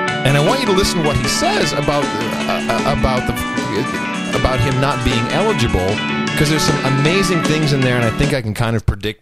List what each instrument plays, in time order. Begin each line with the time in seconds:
Already playing: clean electric guitar D4 F#4
0.07 fingered electric bass D2, clean electric guitar D3 F#5, kick, closed hi-hat
0.28 clean electric guitar E4 D5, closed hi-hat
0.37 clean electric guitar F#4, closed hi-hat
0.46 clean electric guitar A3 B4, snare, closed hi-hat
0.66 fingered electric bass D2, clean electric guitar C#4 A4, kick, closed hi-hat
0.75 clean electric guitar D5, closed hi-hat
0.85 clean electric guitar F#4 B4, closed hi-hat
1.04 clean electric guitar A2 C#5, closed hi-hat
1.15 closed hi-hat
1.24 fingered electric bass D2, clean electric guitar E4 D5, kick, snare, closed hi-hat
1.34 clean electric guitar A4
1.43 clean electric guitar E4 C#5, closed hi-hat
1.53 clean electric guitar F#4 A4, closed hi-hat
1.60 fingered electric bass D2, clean electric guitar D3 A4, kick, closed hi-hat
1.81 clean electric guitar E4 G4, closed hi-hat
1.91 clean electric guitar F#4, closed hi-hat
2.02 clean electric guitar A3 A4, snare, closed hi-hat
2.21 fingered electric bass D2, clean electric guitar C#4 B4, kick, closed hi-hat
2.31 clean electric guitar A4, snare, closed hi-hat
2.40 clean electric guitar F#4 B4, closed hi-hat
2.50 clean electric guitar C#5
2.60 clean electric guitar A2, closed hi-hat
2.68 clean electric guitar B4, closed hi-hat
2.78 fingered electric bass D2, clean electric guitar E4 A4, kick, snare, closed hi-hat
2.89 clean electric guitar B4
2.97 clean electric guitar A4, closed hi-hat
3.02 clean electric guitar F#4
3.17 fingered electric bass B1, clean electric guitar B2 F#5, kick, closed hi-hat
3.36 clean electric guitar D5, closed hi-hat
3.41 clean electric guitar D4
3.47 closed hi-hat
3.56 clean electric guitar D3 B4, snare, closed hi-hat
3.75 fingered electric bass B1, clean electric guitar A3 A4, kick, closed hi-hat
3.84 clean electric guitar D5, snare, closed hi-hat
3.94 clean electric guitar B3 B4, closed hi-hat
4.05 clean electric guitar D4
4.13 clean electric guitar F#2 C#5, closed hi-hat
4.25 closed hi-hat
4.33 fingered electric bass C#2, clean electric guitar F#4 D5, kick, snare, closed hi-hat
4.43 clean electric guitar A4
4.53 clean electric guitar D4 C#5, closed hi-hat
4.62 clean electric guitar A4, closed hi-hat
4.71 fingered electric bass D2, clean electric guitar D3 A4, kick, closed hi-hat
4.89 clean electric guitar E4 G4, closed hi-hat
4.99 clean electric guitar F#4, closed hi-hat
5.09 clean electric guitar A3 A4, snare, closed hi-hat
5.30 fingered electric bass D2, clean electric guitar C#4 B4, kick, closed hi-hat
5.39 clean electric guitar A4, snare, closed hi-hat
5.49 clean electric guitar F#4 B4, closed hi-hat
5.59 clean electric guitar C#5
5.67 clean electric guitar A2, closed hi-hat
5.78 clean electric guitar B4, closed hi-hat
5.88 fingered electric bass D2, clean electric guitar E4 A4, kick, snare
5.98 clean electric guitar B4
6.09 clean electric guitar F#4 A4, floor tom
6.27 fingered electric bass D2, clean electric guitar D3 C#5, kick, crash
6.46 fingered electric bass D2, clean electric guitar F#3 D5, closed hi-hat
6.56 clean electric guitar A4
6.67 clean electric guitar G3, snare, closed hi-hat
6.76 clean electric guitar A3 B4
6.86 clean electric guitar E4 A4, closed hi-hat
6.97 snare
7.05 fingered electric bass D3, clean electric guitar C#4 E5, kick, closed hi-hat
7.15 clean electric guitar D5
7.24 clean electric guitar F#3, closed hi-hat
7.34 clean electric guitar E5
7.43 clean electric guitar A3 C#5, snare, closed hi-hat
7.62 fingered electric bass D3, clean electric guitar F#4 E5, kick, closed hi-hat
7.73 clean electric guitar C#5
7.81 fingered electric bass C#2, clean electric guitar D3 C#5, kick, closed hi-hat
8.00 clean electric guitar F#3 E5, closed hi-hat
8.11 clean electric guitar C#5
8.21 clean electric guitar A3, snare, closed hi-hat